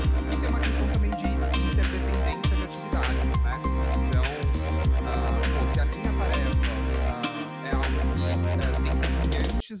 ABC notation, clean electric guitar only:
X:1
M:4/4
L:1/8
Q:"Swing 16ths" 1/4=100
K:Cm
V:1 name="Clean electric guitar"
[DEBc]4- [DEBc] [DEBc] z2 | [DEBc] z6 z | z4 z [DEBc] z2 | [DEBc] z6 z |]